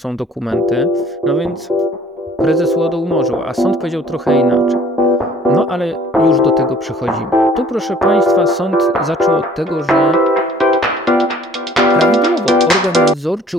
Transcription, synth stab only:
X:1
M:4/4
L:1/8
Q:"Swing 16ths" 1/4=128
K:Gmix
V:1 name="Synth stab"
z2 [FGBdf] [FGBdf] z [FGBdg] z [FGBdf] | z2 [EGBce] [EGBce] z [EGBcg] z [B,FGBdf] | z2 [B,FGBdf] [B,FGBdf] z [B,FGBdg] z [B,FGBdf] | z2 [EGAce] [EGAce] z3 [EGAcg] |
z2 [FGBdf] [FGBdf] z [FGBdg] z [FGBdf] | z2 [EGBce] [EGBce] z [EGBcg] z [B,FGBdf] | z2 [B,FGBdf] [B,FGBdf] z [B,FGBdg] z [B,FGBdf] |]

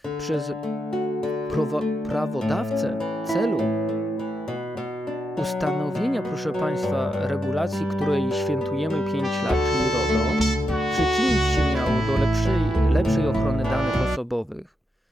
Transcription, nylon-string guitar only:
X:1
M:4/4
L:1/8
Q:"Swing 16ths" 1/4=102
K:D
V:1 name="Nylon-string guitar"
D, D A, F D, A, A, D | A,, C E, E A,, A, E, B,, | B,, D F, F B,, B, F, G,, | G,, D G, G G,, B, G, D |
[D,F] D A, A, D, F A, D | [A,,E]2 E, A, A,, E E, B,, |]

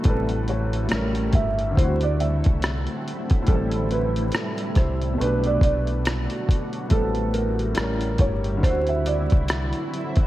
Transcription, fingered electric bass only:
X:1
M:4/4
L:1/16
Q:"Swing 16ths" 1/4=70
K:Ador
V:1 name="Fingered electric bass" clef=bass
A,,,4 A,,,2 G,,,2 D,,3 C,,2 z3 | A,,,4 z2 C,,2 B,,,2 B,,,3 z3 | A,,,4 z2 G,,,2 D,,3 C,,2 z3 |]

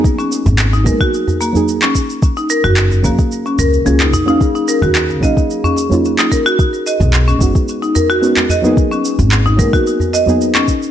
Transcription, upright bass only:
X:1
M:4/4
L:1/16
Q:1/4=110
K:Abdor
V:1 name="Upright bass" clef=bass
z3 A,,,3 A,, z8 z | z3 G,,,3 G,, z3 D,, z D,,2 B,,, z | z3 E,,3 B,,, z8 z | z3 =B,,,3 ^F,,, z8 z |
z3 A,,,3 A,, z8 z |]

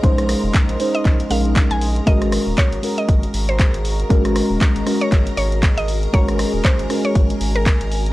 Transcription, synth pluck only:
X:1
M:4/4
L:1/16
Q:"Swing 16ths" 1/4=118
K:Abmix
V:1 name="Synth pluck"
z6 z e3 f3 a3 | e3 z d3 e3 z c3 z2 | z6 z d3 d3 e3 | d3 z c3 d3 z B3 z2 |]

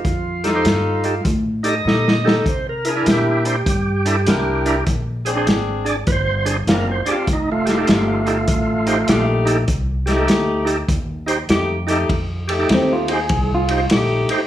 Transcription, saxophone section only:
X:1
M:4/4
L:1/8
Q:"Swing" 1/4=100
K:Fmix
V:1 name="Saxophone section"
z [EGA]2 z3 [EGA] [EGA] | z [D=EB]2 z3 [DEB]2 | z [CD_A]2 z3 [CDF] [CDG] | z [A,EG]2 z3 [A,EG]2 |
z [A,EG]2 z3 [A,EG] [A,EG] | z [A,EG]2 z3 [A,EG]2 |]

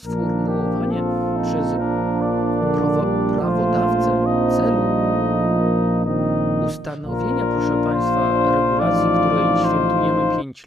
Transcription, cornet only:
X:1
M:4/4
L:1/8
Q:1/4=70
K:Bb
V:1 name="Cornet"
B G A2 B d3 | c2 e4 e z | B2 c2 d2 c2 |]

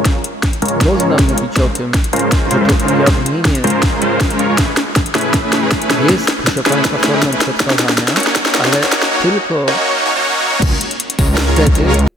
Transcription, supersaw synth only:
X:1
M:4/4
L:1/16
Q:"Swing 16ths" 1/4=159
K:Db
V:1 name="Supersaw synth"
z6 [A,DFBd]4 [A,DFBd] [A,DFBd]3 z2 | [A,DFBc] z4 z [A,DFBc]4 [A,DFBc] [A,DFBc]4- [A,DFBc] | D z4 z [A,DFBc]4 [A,DFBc]4 [A,DFBd] [A,DFBd] | z6 [=A,^C=E^G=B]4 [A,CEGB] [A,CEGB]4- [A,CEGB] |
z6 [=A,^C=E^G=B]4 [A,CEGB] [A,CEGB]3 z2 | [B,DEGd] z4 z [B,DEGd]4 [B,DEGd] [B,DEGd]4- [B,DEGd] | [B,DEGd] z4 z [B,DEGd]4 [B,DEGd] [B,DEGd]4- [B,DEGd] | [A,DFB] z4 z [A,DFBd]4 [A,DFBd] z4 z |]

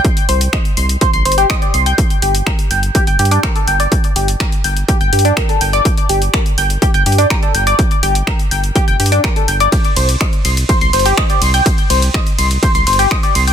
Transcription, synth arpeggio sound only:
X:1
M:4/4
L:1/16
Q:1/4=124
K:Gm
V:1 name="Synth arpeggio sound"
z2 c z e z c' z c c' c G e d c' g | z2 G z B z g z G g G D B A g d | z2 G z B z g z G g G D B A g d | z2 G z B z g z G g G D B A g d |
z2 G z B z g z G g G D B A g d | z2 c z e z c' z c c' c G e d c' g | z2 c z e z c' z c c' c G e d c' g |]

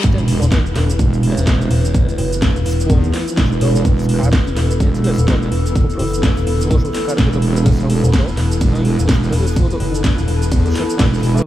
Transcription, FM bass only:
X:1
M:4/4
L:1/16
Q:"Swing 16ths" 1/4=126
K:Clyd
V:1 name="FM bass" clef=bass
z3 E,,,3 E,,,2 z3 E,,, z2 E,,,2- | E,,,2 F,,,3 E,,, E,,,2 z8 | z3 E,,,3 E,,,2 z3 E,,, z2 E,,,2- | E,,,2 F,,,3 E,,, E,,,2 z8 |
z3 E,,,3 E,,,2 z3 E,,, z2 E,,,2- | E,,,2 F,,,3 E,,, E,,,2 z8 |]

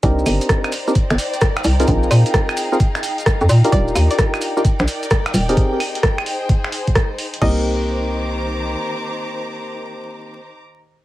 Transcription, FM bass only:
X:1
M:4/4
L:1/16
Q:"Swing 16ths" 1/4=130
K:Cm
V:1 name="FM bass" clef=bass
C,,2 G,,, z6 G,,, z4 C,,2 | B,,,2 B,, z8 z2 F,, B,, z | E,,,2 E,, z6 B,,, z4 E,,,2 | z16 |
C,,12 z4 | z16 |]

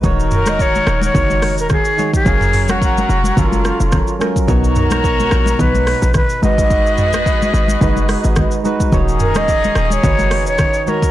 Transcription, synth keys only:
X:1
M:4/4
L:1/16
Q:"Swing 16ths" 1/4=108
K:Ebm
V:1 name="Synth keys"
[E,EGd]6- [E,EGd] z [E,EGd]6 [E,EGd]2 | [G,DABf]6- [G,DABf] z [G,DF=AB]6 [G,DFB]2 | [=B,,=B,^D^A]6- [B,,B,DA] z [B,,B,D=B]6 [_A,EGc]2- | [A,EGc]4- [A,EGc] z3 [A,EGc]6 [A,EGc]2 |
[E,EGd]6- [E,EGd] z [E,EGcd]6 [E,EGd]2 |]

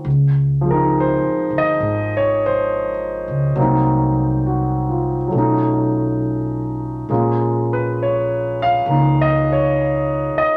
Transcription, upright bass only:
X:1
M:4/4
L:1/8
Q:"Swing" 1/4=68
K:Dbmix
V:1 name="Upright bass" clef=bass
D,,2- (3D,, E,, =D,, A,,,3 _D,, | =C,,4 =B,,,4 | B,,,4 D,,3 z |]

